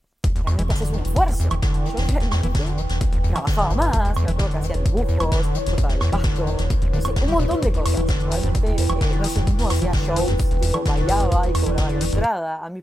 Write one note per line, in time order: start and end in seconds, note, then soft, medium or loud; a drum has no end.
0.24 0.34 E1 medium
0.24 0.28 E2 medium
0.24 12.27 E4 medium
0.24 kick loud
0.24 closed hi-hat medium
0.33 0.42 D2 medium
0.33 12.27 B4 medium
0.33 closed hi-hat soft
0.44 0.57 E2 loud
0.44 4.15 G5 medium
0.44 closed hi-hat medium
0.44 high woodblock medium
0.59 1.02 E1 medium
0.59 0.63 E3 medium
0.59 closed hi-hat medium
0.70 0.95 D3 medium
0.70 kick loud
0.70 snare loud
0.70 closed hi-hat medium
0.82 closed hi-hat soft
0.93 0.97 E3 medium
0.93 closed hi-hat medium
1.05 1.14 E1 medium
1.05 closed hi-hat medium
1.16 1.20 E2 loud
1.16 kick loud
1.16 closed hi-hat medium
1.28 1.34 D2 medium
1.28 closed hi-hat soft
1.40 1.49 E2 loud
1.40 closed hi-hat medium
1.50 1.61 E1 loud
1.50 1.55 E3 medium
1.50 closed hi-hat soft
1.50 high woodblock medium
1.62 1.87 D3 medium
1.62 kick loud
1.62 snare loud
1.62 closed hi-hat medium
1.74 closed hi-hat soft
1.86 1.89 E3 medium
1.86 closed hi-hat medium
1.97 2.07 E1 loud
1.97 snare soft
1.97 closed hi-hat medium
2.08 2.13 E2 loud
2.08 kick loud
2.08 closed hi-hat medium
2.20 2.27 D2 medium
2.20 snare soft
2.20 closed hi-hat soft
2.31 2.41 E2 loud
2.31 snare soft
2.31 closed hi-hat medium
2.31 high woodblock medium
2.43 2.86 E1 medium
2.43 2.47 E3 medium
2.43 closed hi-hat soft
2.55 2.79 D3 medium
2.55 kick loud
2.55 snare loud
2.55 closed hi-hat medium
2.55 open hi-hat medium
2.66 closed hi-hat soft
2.78 2.82 E3 medium
2.78 closed hi-hat medium
2.89 2.99 E1 medium
2.89 snare soft
2.89 closed hi-hat soft
3.01 3.05 E2 loud
3.01 kick loud
3.01 closed hi-hat medium
3.13 3.22 E1 loud
3.13 3.19 D2 medium
3.13 closed hi-hat soft
3.24 3.34 E1 medium
3.24 3.34 E2 loud
3.24 closed hi-hat medium
3.36 3.39 E3 medium
3.36 closed hi-hat medium
3.36 high woodblock medium
3.47 3.72 D3 medium
3.47 kick loud
3.47 snare loud
3.47 closed hi-hat medium
3.59 3.68 D1 medium
3.59 snare soft
3.59 closed hi-hat soft
3.70 3.89 G1 medium
3.70 3.74 E3 medium
3.70 closed hi-hat medium
3.82 closed hi-hat medium
3.93 4.03 E1 medium
3.93 3.97 E2 loud
3.93 kick loud
3.93 closed hi-hat medium
4.05 4.11 D2 medium
4.05 closed hi-hat soft
4.13 4.26 E2 loud
4.13 7.85 C#5 medium
4.13 closed hi-hat medium
4.13 high woodblock medium
4.28 4.71 E1 medium
4.28 4.32 E3 medium
4.28 closed hi-hat soft
4.39 4.64 D3 medium
4.39 kick loud
4.39 snare loud
4.39 closed hi-hat medium
4.51 closed hi-hat soft
4.63 4.66 E3 medium
4.63 closed hi-hat medium
4.74 4.84 E1 medium
4.74 closed hi-hat soft
4.86 4.89 E2 loud
4.86 kick loud
4.86 closed hi-hat medium
4.97 5.04 D2 medium
4.97 closed hi-hat soft
5.08 5.18 E2 loud
5.08 closed hi-hat medium
5.20 5.30 E1 loud
5.20 5.24 E3 medium
5.20 closed hi-hat soft
5.20 high woodblock medium
5.32 5.56 D3 medium
5.32 kick loud
5.32 snare loud
5.32 closed hi-hat medium
5.43 closed hi-hat soft
5.55 5.59 E3 medium
5.55 closed hi-hat medium
5.66 5.76 E1 medium
5.66 snare soft
5.66 closed hi-hat soft
5.78 5.82 E2 loud
5.78 kick loud
5.78 closed hi-hat medium
5.89 5.96 D2 medium
5.89 snare soft
5.89 closed hi-hat soft
6.00 6.11 E2 loud
6.00 snare soft
6.00 closed hi-hat medium
6.00 high woodblock medium
6.13 6.56 E1 medium
6.13 6.16 E3 medium
6.13 closed hi-hat soft
6.24 6.49 D3 medium
6.24 kick loud
6.24 snare loud
6.24 closed hi-hat medium
6.24 open hi-hat medium
6.36 closed hi-hat soft
6.47 6.51 E3 medium
6.47 closed hi-hat medium
6.58 6.68 E1 medium
6.58 snare soft
6.58 closed hi-hat soft
6.70 6.74 E2 loud
6.70 kick loud
6.70 closed hi-hat medium
6.82 6.91 E1 loud
6.82 6.88 D2 medium
6.82 closed hi-hat soft
6.93 7.48 D1 medium
6.93 7.00 D3 loud
6.93 closed hi-hat medium
7.05 7.09 E2 medium
7.05 closed hi-hat soft
7.05 high woodblock medium
7.16 7.26 E2 medium
7.16 kick loud
7.16 snare loud
7.16 closed hi-hat medium
7.27 7.34 G3 medium
7.27 snare soft
7.27 closed hi-hat soft
7.39 7.46 B2 medium
7.39 closed hi-hat medium
7.51 7.55 D2 medium
7.51 closed hi-hat soft
7.62 7.72 E1 medium
7.62 7.66 E2 loud
7.62 kick loud
7.62 closed hi-hat medium
7.74 7.80 D2 medium
7.74 closed hi-hat soft
7.82 7.95 E2 loud
7.82 11.54 G5 medium
7.82 open hi-hat loud
7.82 high woodblock medium
7.86 closed hi-hat medium
7.97 8.40 E1 medium
7.97 8.01 E3 medium
7.97 closed hi-hat soft
8.08 8.33 D3 medium
8.08 kick loud
8.08 snare loud
8.08 closed hi-hat medium
8.20 closed hi-hat soft
8.31 8.36 E3 medium
8.31 closed hi-hat medium
8.31 open hi-hat loud
8.43 8.53 E1 medium
8.43 8.50 F#2 medium
8.43 closed hi-hat soft
8.55 8.59 E2 medium
8.55 kick loud
8.55 closed hi-hat medium
8.66 8.73 D2 medium
8.66 closed hi-hat soft
8.78 8.87 E2 loud
8.78 closed hi-hat medium
8.78 open hi-hat loud
8.89 8.99 E1 loud
8.89 8.93 E3 medium
8.89 closed hi-hat soft
8.89 high woodblock medium
9.01 9.25 D3 medium
9.01 kick loud
9.01 snare loud
9.01 closed hi-hat medium
9.13 closed hi-hat soft
9.24 9.28 E3 medium
9.24 closed hi-hat medium
9.24 open hi-hat loud
9.36 9.45 E1 loud
9.36 9.42 F#2 medium
9.36 snare soft
9.36 closed hi-hat soft
9.47 9.51 E2 loud
9.47 kick loud
9.47 closed hi-hat medium
9.58 9.65 D2 medium
9.58 snare soft
9.58 open hi-hat medium
9.70 9.80 E2 loud
9.70 snare medium
9.70 closed hi-hat medium
9.70 open hi-hat medium
9.70 high woodblock medium
9.82 10.25 E1 medium
9.82 9.86 E3 medium
9.82 closed hi-hat medium
9.93 10.18 D3 medium
9.93 kick loud
9.93 snare loud
9.93 closed hi-hat medium
9.93 open hi-hat medium
10.04 closed hi-hat soft
10.16 10.20 E3 medium
10.16 closed hi-hat medium
10.16 open hi-hat loud
10.28 10.37 E1 medium
10.28 10.34 F#2 medium
10.28 snare soft
10.28 closed hi-hat soft
10.39 10.43 E2 loud
10.39 kick loud
10.39 closed hi-hat medium
10.51 10.61 E1 loud
10.51 10.57 D2 medium
10.51 closed hi-hat soft
10.62 10.72 E1 medium
10.62 10.72 E2 loud
10.62 closed hi-hat medium
10.62 open hi-hat medium
10.74 10.78 E3 medium
10.74 closed hi-hat soft
10.74 high woodblock medium
10.86 11.10 D3 medium
10.86 kick loud
10.86 snare loud
10.86 closed hi-hat medium
10.97 11.07 D1 medium
10.97 snare soft
10.97 closed hi-hat soft
11.09 11.28 G1 medium
11.09 11.13 E3 medium
11.09 closed hi-hat medium
11.09 open hi-hat loud
11.20 11.27 F#2 medium
11.20 closed hi-hat medium
11.32 11.41 E1 medium
11.32 11.36 E2 loud
11.32 kick loud
11.32 closed hi-hat medium
11.43 11.50 D2 medium
11.43 closed hi-hat soft
11.52 11.64 E2 loud
11.52 12.27 D5 medium
11.52 closed hi-hat medium
11.52 open hi-hat medium
11.52 high woodblock medium
11.66 12.09 E1 medium
11.66 11.70 E3 medium
11.66 closed hi-hat medium
11.78 12.03 D3 medium
11.78 kick loud
11.78 snare loud
11.78 closed hi-hat medium
11.89 closed hi-hat soft
12.01 12.05 E3 medium
12.01 closed hi-hat medium
12.01 open hi-hat loud
12.13 12.22 E1 medium
12.13 12.19 F#2 medium
12.13 closed hi-hat medium
12.24 12.27 E2 loud
12.24 kick loud
12.24 closed hi-hat medium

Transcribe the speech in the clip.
realmente haces un esfuerzo. Yo realmente trabajaba más, me acuerdo que hacía dibujos, cortaba el pasto, no sé, un montón de cosas. Realmente, eh, no sé, mismo hacía shows, tipo bailaba y cobraba la entrada a mis